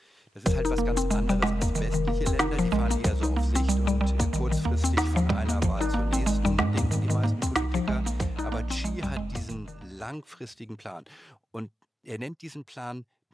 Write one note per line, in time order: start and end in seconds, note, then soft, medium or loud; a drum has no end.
0.46 2.65 F1 medium
0.46 0.63 F3 medium
0.46 10.80 A#4 medium
0.46 kick loud
0.46 cabasa medium
0.65 0.78 D#4 medium
0.65 cabasa soft
0.78 0.95 A#3 medium
0.97 1.10 C4 medium
0.97 cabasa medium
1.10 1.27 G#3 medium
1.10 cabasa soft
1.29 1.37 G3 loud
1.29 cabasa soft
1.42 1.60 G#3 loud
1.42 snare medium
1.62 1.74 A#3 medium
1.62 kick medium
1.62 cabasa medium
1.75 1.92 D#3 medium
1.75 cabasa medium
1.94 2.07 D#3 medium
1.94 cabasa soft
2.08 2.24 A#3 medium
2.26 2.39 C4 medium
2.26 kick medium
2.26 cabasa medium
2.39 2.57 D#4 loud
2.39 snare medium
2.39 cabasa medium
2.59 2.71 F3 loud
2.59 cabasa soft
2.72 2.96 A#1 loud
2.72 2.89 G#3 loud
2.90 3.03 A#3 medium
2.90 cabasa medium
3.04 4.27 C2 loud
3.04 3.21 F3 medium
3.04 kick loud
3.04 cabasa medium
3.23 3.36 D#4 medium
3.23 cabasa soft
3.36 3.53 A#3 medium
3.55 3.68 C4 medium
3.55 cabasa medium
3.69 3.85 G3 medium
3.69 cabasa medium
3.87 3.95 G3 loud
3.87 cabasa soft
4.01 4.18 G3 medium
4.19 4.32 A#3 medium
4.19 kick medium
4.19 cabasa medium
4.33 4.57 A#1 medium
4.33 4.50 D#3 medium
4.33 cabasa medium
4.51 4.64 D#3 medium
4.51 cabasa soft
4.65 5.64 D#2 medium
4.65 4.82 A#3 medium
4.84 4.97 C4 medium
4.84 cabasa medium
4.97 5.15 D#4 loud
4.97 snare medium
4.97 cabasa medium
5.16 5.28 F3 loud
5.16 cabasa soft
5.29 5.46 G3 loud
5.29 kick medium
5.49 5.61 A#3 medium
5.49 cabasa medium
5.62 6.60 G#1 medium
5.62 5.79 F3 medium
5.62 kick loud
5.62 cabasa medium
5.80 5.94 D#4 medium
5.80 tabla na medium
5.80 cabasa soft
5.94 6.11 A#3 medium
6.12 6.26 C4 medium
6.12 tabla tin medium
6.12 cabasa medium
6.26 6.43 G#3 medium
6.26 cabasa medium
6.45 6.53 G3 loud
6.45 tabla ge medium
6.45 cabasa soft
6.58 7.33 G#2 medium
6.58 6.75 G#3 medium
6.58 snare medium
6.58 tabla na soft
6.58 tabla tin medium
6.77 6.90 A#3 medium
6.77 kick loud
6.77 tabla ge medium
6.77 cabasa medium
6.91 7.08 D#3 medium
6.91 cabasa medium
7.09 7.23 D#3 medium
7.09 tabla tin medium
7.09 cabasa soft
7.23 7.40 A#3 medium
7.42 7.55 C4 medium
7.42 kick medium
7.42 cabasa medium
7.55 7.79 C2 medium
7.55 7.73 D#4 loud
7.55 snare medium
7.55 cabasa medium
7.74 7.86 F3 loud
7.74 tabla tin soft
7.74 cabasa soft
7.88 8.94 A#1 medium
7.88 8.05 G#3 loud
8.06 8.19 A#3 medium
8.06 cabasa medium
8.20 8.37 F3 medium
8.20 kick loud
8.20 cabasa medium
8.38 8.52 D#4 medium
8.38 tabla na medium
8.38 cabasa soft
8.52 8.69 A#3 medium
8.70 8.84 C4 medium
8.70 tabla tin medium
8.70 cabasa medium
8.84 9.01 G#3 medium
8.84 cabasa medium
9.02 9.19 A#1 medium
9.02 9.11 G3 loud
9.02 tabla ge loud
9.02 cabasa soft
9.16 9.41 F1 loud
9.16 9.33 G#3 loud
9.16 tabla tin soft
9.35 9.48 A#3 medium
9.35 kick loud
9.35 tabla ge medium
9.35 cabasa medium
9.49 9.81 F1 medium
9.49 9.66 D#3 medium
9.49 cabasa medium
9.67 9.81 D#3 medium
9.67 tabla na medium
9.67 tabla tin medium
9.67 cabasa soft
9.81 10.05 C#2 medium
9.81 9.98 A#3 medium
9.81 tabla na medium
10.00 10.13 C4 medium
10.00 tabla na medium
10.00 cabasa medium
10.13 10.31 D#4 loud
10.13 snare medium
10.13 cabasa medium
10.32 10.45 F3 loud
10.32 tabla tin soft
10.32 cabasa soft
10.46 10.63 G#3 loud
10.46 kick loud
10.64 10.74 F1 medium
10.64 10.77 A#3 medium
10.64 tabla tin soft
10.64 cabasa medium